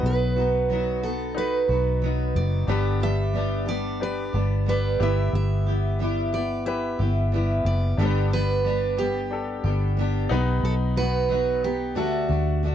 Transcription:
0.00 1.65 B1 loud
0.00 0.38 B2 medium
0.00 0.37 F#3 medium
0.00 0.39 B3 medium
0.00 0.37 D#4 medium
0.00 0.79 D#4 medium
0.00 0.35 F#4 medium
0.00 0.80 F#4 medium
0.00 0.84 B4 medium
0.06 1.00 B4 loud
0.36 0.70 B3 soft
0.36 0.70 D#4 medium
0.36 0.69 F#4 medium
0.70 1.03 F#3 medium
0.70 1.03 B3 medium
0.70 1.03 D#4 medium
0.70 1.01 F#4 medium
1.02 1.71 B3 soft
1.02 1.70 D#4 soft
1.02 1.67 F#4 medium
1.02 1.37 A4 medium
1.35 2.45 D#4 medium
1.35 2.45 F#4 medium
1.35 2.46 B4 medium
1.35 2.39 B4 loud
1.68 2.37 B1 loud
1.68 2.02 B3 soft
1.68 2.03 D#4 soft
1.68 2.02 F#4 soft
2.02 2.68 F#3 medium
2.02 2.69 B3 medium
2.02 2.69 D#4 medium
2.02 2.69 F#4 medium
2.35 2.66 F#1 medium
2.35 3.03 D5 medium
2.67 4.30 G1 loud
2.67 3.01 G2 medium
2.67 3.01 D3 medium
2.67 3.02 G3 medium
2.67 3.02 B3 medium
2.67 3.77 D4 medium
2.67 3.01 D4 medium
2.67 3.78 G4 medium
2.67 2.99 G4 medium
2.67 3.78 B4 medium
3.01 3.32 G3 soft
3.01 3.33 B3 soft
3.01 3.34 D4 medium
3.01 3.34 G4 medium
3.01 3.68 E5 loud
3.33 3.67 G3 medium
3.33 3.67 B3 medium
3.33 3.66 D4 medium
3.33 3.64 G4 medium
3.66 4.36 G3 soft
3.66 4.35 B3 soft
3.66 4.33 D4 medium
3.66 4.32 G4 medium
3.66 4.02 D5 loud
4.00 5.00 D4 medium
4.00 4.98 G4 medium
4.00 4.99 B4 medium
4.00 4.70 D5 loud
4.33 4.96 G1 loud
4.33 4.65 G3 soft
4.33 4.67 B3 soft
4.33 4.67 D4 soft
4.33 4.66 G4 medium
4.66 5.00 G3 medium
4.66 5.01 B3 medium
4.66 5.00 D4 medium
4.66 4.99 G4 medium
4.66 5.02 B4 loud
4.99 5.31 G1 loud
4.99 5.99 G3 medium
4.99 5.69 B3 medium
4.99 6.09 E4 medium
4.99 5.67 E4 medium
4.99 6.09 G4 medium
4.99 5.66 G4 medium
4.99 6.10 B4 medium
4.99 5.34 E5 loud
5.33 6.95 G1 loud
5.33 6.30 E5 loud
5.66 5.99 B3 soft
5.66 6.00 E4 soft
5.66 6.00 G4 medium
5.99 6.32 G3 medium
5.99 6.33 B3 medium
5.99 6.33 E4 medium
5.99 6.31 G4 medium
6.33 7.02 B3 soft
6.33 7.00 E4 soft
6.33 6.98 G4 medium
6.33 6.64 D5 loud
6.66 7.75 E4 medium
6.66 7.76 G4 medium
6.66 7.76 B4 medium
6.66 7.66 E5 loud
6.99 7.61 G1 loud
6.99 7.32 B3 soft
6.99 7.33 E4 soft
6.99 7.32 G4 medium
7.32 7.99 G3 medium
7.32 7.99 B3 medium
7.32 7.99 E4 medium
7.32 8.00 G4 medium
7.65 7.95 F#1 medium
7.65 8.28 D5 loud
7.97 9.60 G1 loud
7.97 8.31 G2 medium
7.97 8.32 D3 medium
7.97 8.32 G3 medium
7.97 8.32 B3 medium
7.97 9.07 D4 medium
7.97 8.31 D4 medium
7.97 9.08 G4 medium
7.97 8.30 G4 medium
7.97 8.05 A4 medium
8.06 9.11 B4 medium
8.31 8.63 G3 soft
8.31 8.65 B3 medium
8.31 8.65 D4 medium
8.31 8.64 G4 medium
8.31 9.01 B4 loud
8.64 8.98 G3 medium
8.64 8.98 B3 medium
8.64 8.97 D4 medium
8.64 8.96 G4 medium
8.97 9.65 G3 soft
8.97 9.66 B3 soft
8.97 9.63 D4 medium
8.97 9.62 G4 medium
8.97 10.64 G4 loud
9.31 10.30 D4 medium
9.31 10.31 G4 medium
9.31 10.31 A4 medium
9.64 10.26 G1 loud
9.64 9.96 G3 soft
9.64 9.97 B3 medium
9.64 9.97 D4 soft
9.64 9.97 G4 medium
9.97 10.30 G3 medium
9.97 10.31 B3 medium
9.97 10.31 D4 medium
9.97 10.32 G4 medium
10.29 10.61 B1 loud
10.29 10.98 B2 medium
10.29 10.97 B3 medium
10.29 11.39 D#4 loud
10.29 10.97 D#4 medium
10.29 11.40 B4 loud
10.29 11.40 F#5 medium
10.63 11.96 B1 loud
10.63 10.73 A4 medium
10.96 11.29 B3 soft
10.96 11.30 D#4 soft
10.96 11.30 F#4 medium
10.96 11.65 B4 loud
11.28 11.62 F#3 medium
11.28 11.63 B3 medium
11.28 11.62 D#4 medium
11.28 11.64 F#4 medium
11.64 11.96 B3 soft
11.64 11.96 D#4 soft
11.64 11.94 G4 medium
11.95 12.27 D2 loud
11.95 12.29 D3 medium
11.95 12.29 A3 medium
11.95 12.74 D4 medium
11.95 12.29 D4 medium
11.95 12.74 F#4 medium
11.95 12.27 F#4 medium
11.95 12.74 A4 medium
12.29 12.74 D2 loud
12.29 12.63 A3 soft
12.29 12.63 D4 soft
12.29 12.62 F#4 medium
12.63 12.74 D3 medium
12.63 12.74 A3 medium
12.63 12.74 D4 medium
12.63 12.74 F#4 medium

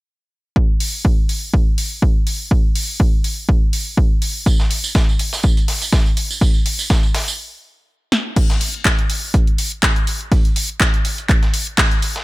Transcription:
0.56 kick loud
0.80 open hi-hat loud
1.05 kick loud
1.29 open hi-hat medium
1.54 kick loud
1.78 open hi-hat medium
2.02 kick medium
2.27 open hi-hat medium
2.51 kick loud
2.75 open hi-hat loud
3.00 kick loud
3.24 open hi-hat medium
3.49 kick loud
3.73 open hi-hat loud
3.97 kick loud
4.22 open hi-hat medium
4.46 kick loud
4.46 closed hi-hat medium
4.46 tambourine medium
4.60 snare medium
4.60 tambourine soft
4.71 closed hi-hat medium
4.71 open hi-hat loud
4.84 tambourine medium
4.95 kick loud
4.95 snare loud
4.95 closed hi-hat medium
4.95 tambourine medium
5.09 tambourine soft
5.19 closed hi-hat medium
5.19 open hi-hat medium
5.33 snare soft
5.33 tambourine medium
5.43 kick loud
5.43 closed hi-hat medium
5.43 tambourine medium
5.57 closed hi-hat medium
5.57 tambourine soft
5.68 snare soft
5.68 open hi-hat loud
5.82 closed hi-hat medium
5.82 tambourine medium
5.93 kick loud
5.93 snare loud
5.93 closed hi-hat medium
5.93 tambourine medium
6.06 tambourine soft
6.17 closed hi-hat medium
6.17 open hi-hat medium
6.30 tambourine medium
6.41 kick loud
6.41 open hi-hat medium
6.41 tambourine medium
6.54 tambourine soft
6.66 closed hi-hat medium
6.66 open hi-hat loud
6.79 tambourine medium
6.90 kick loud
6.90 snare loud
6.90 closed hi-hat medium
6.90 tambourine medium
7.03 tambourine soft
7.14 snare medium
7.14 closed hi-hat medium
7.14 open hi-hat medium
7.28 tambourine medium
8.12 snare medium
8.36 kick loud
8.36 closed hi-hat medium
8.36 crash medium
8.50 snare medium
8.50 closed hi-hat medium
8.61 closed hi-hat medium
8.61 open hi-hat loud
8.74 closed hi-hat soft
8.85 kick loud
8.85 snare loud
8.85 clap loud
8.85 closed hi-hat medium
8.99 closed hi-hat medium
9.10 closed hi-hat medium
9.10 open hi-hat medium
9.34 kick loud
9.34 closed hi-hat medium
9.47 closed hi-hat medium
9.58 closed hi-hat medium
9.58 open hi-hat loud
9.83 kick loud
9.83 snare loud
9.83 clap loud
9.83 closed hi-hat medium
9.96 closed hi-hat medium
10.07 closed hi-hat medium
10.07 open hi-hat medium
10.21 closed hi-hat soft
10.32 kick loud
10.32 closed hi-hat medium
10.32 open hi-hat medium
10.45 closed hi-hat soft
10.56 closed hi-hat medium
10.56 open hi-hat loud
10.69 closed hi-hat soft
10.80 kick loud
10.80 snare loud
10.80 clap loud
10.80 closed hi-hat medium
10.94 closed hi-hat medium
11.05 closed hi-hat medium
11.05 open hi-hat medium
11.18 closed hi-hat soft
11.29 kick loud
11.29 clap medium
11.29 closed hi-hat medium
11.43 snare soft
11.43 closed hi-hat soft
11.54 closed hi-hat medium
11.54 open hi-hat loud
11.67 closed hi-hat soft
11.78 kick loud
11.78 snare loud
11.78 clap loud
11.78 closed hi-hat medium
11.91 closed hi-hat medium
12.02 closed hi-hat medium
12.02 open hi-hat medium
12.16 snare medium
12.16 closed hi-hat soft

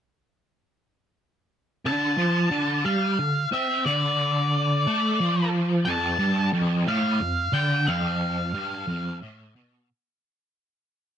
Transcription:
1.85 2.17 D3 loud
1.85 2.89 A5 loud
2.18 2.50 F3 medium
2.51 2.84 D3 loud
2.85 3.17 G3 loud
2.85 3.48 F5 medium
3.19 3.45 D3 medium
3.52 3.84 C4 loud
3.52 3.85 E5 medium
3.86 4.85 D3 loud
3.86 5.49 D5 medium
4.87 5.19 A3 loud
5.20 5.86 F3 medium
5.85 6.19 F2 loud
5.85 6.49 A5 loud
6.19 6.52 G2 medium
6.54 6.86 F2 loud
6.87 7.19 A2 loud
6.87 7.57 F5 medium
7.21 7.48 F2 medium
7.53 7.86 D3 medium
7.53 7.88 G5 loud
7.87 8.54 F2 loud
7.87 9.17 F5 medium
8.54 8.87 G2 loud
8.87 9.20 F2 loud
9.22 9.54 A2 medium
9.56 9.88 B2 loud

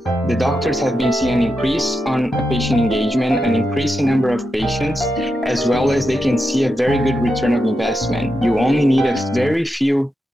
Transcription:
0.05 0.54 F2 medium
0.05 0.44 C5 medium
0.05 1.00 E5 medium
0.05 0.15 G5 medium
0.45 1.02 A4 medium
0.45 1.54 C5 medium
0.45 0.97 F5 medium
0.62 1.02 A3 soft
0.62 1.02 D4 soft
0.62 1.02 E4 soft
0.62 1.02 F4 soft
0.62 1.01 G4 medium
1.02 1.58 G4 medium
1.02 1.58 A4 medium
1.02 1.59 E5 loud
1.20 1.69 C2 medium
1.58 1.76 G4 soft
1.58 2.29 A4 soft
1.58 2.10 D5 medium
1.76 2.16 A3 soft
1.76 2.17 D4 soft
1.76 2.16 E4 soft
1.76 2.17 F4 soft
1.76 2.17 G4 medium
2.32 2.81 D2 medium
2.32 3.43 C5 medium
2.32 2.68 G5 medium
2.73 2.90 F5 medium
2.89 3.30 C4 medium
2.89 3.30 D4 soft
2.89 3.30 F4 medium
2.89 3.29 E5 medium
3.31 4.40 G#4 medium
3.31 4.40 B4 medium
3.31 4.39 F5 medium
3.46 3.95 G2 medium
4.03 4.43 G#3 soft
4.03 4.43 B3 soft
4.03 4.43 F4 soft
4.03 4.44 G4 soft
4.59 5.09 C2 medium
4.59 5.00 A#4 medium
4.59 5.56 D#5 medium
4.59 5.01 G5 medium
5.01 5.57 A#4 medium
5.01 6.10 D5 medium
5.01 5.52 F5 medium
5.16 5.57 A#3 soft
5.16 5.57 C4 soft
5.16 5.57 D#4 medium
5.57 6.14 G4 medium
5.57 6.14 A#4 medium
5.57 6.14 D#5 medium
5.73 6.23 G1 medium
6.14 6.84 G4 soft
6.14 6.85 A#4 soft
6.14 6.66 D5 medium
6.30 6.71 A#3 soft
6.30 6.71 C4 soft
6.30 6.71 D4 soft
6.30 6.71 D#4 medium
6.87 7.36 D2 medium
6.87 7.28 C5 medium
6.87 7.83 F5 medium
6.87 7.24 G#5 medium
7.27 7.84 A#4 medium
7.27 7.85 C5 medium
7.27 7.85 F#5 medium
7.44 7.84 A#3 soft
7.44 7.84 C4 soft
7.44 7.84 D4 soft
7.44 7.85 F#4 medium
7.84 8.41 A#4 medium
7.84 8.41 C5 medium
7.84 8.42 F5 medium
8.01 8.50 A#1 medium
8.41 9.12 A#4 medium
8.41 9.12 C5 medium
8.41 8.99 F#5 medium
8.58 8.98 A#3 soft
8.58 8.98 C4 soft
8.58 8.99 D4 soft
8.58 8.99 F#4 soft
8.98 9.54 B4 medium
8.98 9.54 E5 medium
8.98 9.54 G5 medium
9.15 9.54 G2 medium

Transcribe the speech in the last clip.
the doctors have been seeing an increase on patient engagement, an increasing number of patients, as well as they can see a very good return of investment. You only need a very few